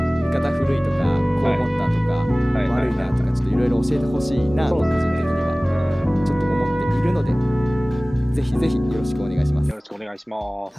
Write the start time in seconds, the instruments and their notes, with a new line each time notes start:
Already playing: fingered electric bass E1, tine electric piano E3 G3 B3 D4 F#4, flugelhorn E5
0.22 flugelhorn D5
0.62 fingered electric bass F#1, flugelhorn C#5
1.00 fingered electric bass G1, tine electric piano E3 G3 B3 D4, flugelhorn B4
1.05 tine electric piano A4
1.87 fingered electric bass A1
2.26 fingered electric bass B1, tine electric piano D3 A3 B3 C#4
2.30 tine electric piano F#4, flugelhorn A4
3.12 fingered electric bass B1
3.51 tine electric piano D3 A3 B3 C#4
3.55 tine electric piano F#4
3.95 tine electric piano A4 D5
4.16 tine electric piano F#4 C#5
4.37 fingered electric bass D2, tine electric piano F#4 B4
4.58 tine electric piano E4 A4
4.76 fingered electric bass E1, tine electric piano E3 G3 B3 D4
4.80 tine electric piano F#4, flugelhorn E5
5.23 flugelhorn D5
5.62 fingered electric bass F#1, flugelhorn C#5
6.02 fingered electric bass G1, tine electric piano E3 F#3 B3 D4
6.06 tine electric piano G3 E4, flugelhorn B4
6.87 fingered electric bass A1
7.26 fingered electric bass B1, tine electric piano D3 A3 B3 C#4
7.31 tine electric piano F#4, flugelhorn A4
8.12 fingered electric bass B1
8.51 tine electric piano D3 A3 B3 C#4
8.56 tine electric piano F#4
9.37 fingered electric bass D2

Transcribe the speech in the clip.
見方古いとかこう思ったとか、はい。悪いなとかちょっといろいろ教えてほしいなと個人的にはうん。ちょっと思っているのでぜひぜひよろしくお願いします。よろしくお願いします。